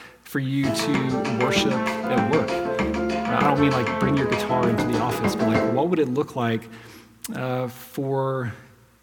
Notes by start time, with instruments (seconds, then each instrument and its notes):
0.63 upright bass A1, grand piano E3 E4 E5, high bongo, high conga, maracas
0.79 trombone section A3, high bongo, high conga, high timbale, maracas
0.94 grand piano G3 G4 A4, high bongo, high conga, high timbale, claves, maracas
1.09 upright bass A2, trombone section G3, grand piano G3 G4 A4, high conga, maracas
1.25 high bongo, high conga, high timbale, maracas
1.40 trombone section G3, grand piano G3 G4 A4, high bongo, high conga, high timbale, claves, maracas
1.56 upright bass A2, high bongo, low bongo, high conga, low timbale, maracas
1.71 grand piano A3 A4 C5, trombone section A3, high bongo, high conga, high timbale, maracas
1.86 high bongo, high conga, high timbale, claves, maracas
2.02 grand piano F3 F4 F5, trombone section C4, high bongo, high conga, maracas
2.17 high bongo, high conga, high timbale, maracas
2.32 upright bass C2, grand piano A3 A4 C5, high conga, low conga, high timbale, claves, maracas
2.48 grand piano F3 F4 F5, high bongo, high conga, high timbale, maracas
2.63 upright bass C2, grand piano A3 A4 C5, high bongo, high conga, maracas
2.79 upright bass D2, high bongo, low bongo, high conga, high timbale, low timbale, claves, maracas
2.94 grand piano F3 F4 F5, high bongo, high timbale, maracas
3.09 grand piano F3 F4 F5, high bongo, high conga, maracas
3.25 trombone section B3, high bongo, high conga, high timbale, maracas
3.40 grand piano A3 A4 C5, high bongo, high conga, high timbale, claves, maracas
3.56 upright bass F2, grand piano A3 A4 C5, trombone section A3, high conga, maracas
3.71 high bongo, high conga, high timbale, maracas
3.86 grand piano A3 A4 C5, trombone section A3, high bongo, high conga, high timbale, claves, maracas
4.01 upright bass E2, high bongo, low bongo, high conga, low timbale, maracas
4.17 grand piano G#3 G#4 B4, trombone section G#3, high bongo, high conga, high timbale, maracas
4.32 high bongo, high conga, high timbale, claves, maracas
4.48 grand piano E3 E4 E5, trombone section G#3, high bongo, high conga, maracas
4.63 high bongo, high conga, high timbale, maracas
4.78 upright bass B1, grand piano G#3 G#4 B4, high conga, low conga, high timbale, claves, maracas
4.93 grand piano E3 E4 E5, high bongo, high conga, high timbale, maracas
5.09 upright bass B1, grand piano G#3 G#4 B4, high bongo, high conga, maracas
5.24 upright bass A1, low bongo, high conga, low timbale, claves, maracas
5.39 grand piano E3 E4 E5, low bongo, low timbale, maracas
5.54 upright bass A1, grand piano A3 E4 G4 A4 C5 E5, trombone section A3, low bongo, low conga, low timbale, claves, maracas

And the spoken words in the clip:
for you to worship at work? Uh, I don't mean like bring your guitar into the office, but like what would it look like uh, for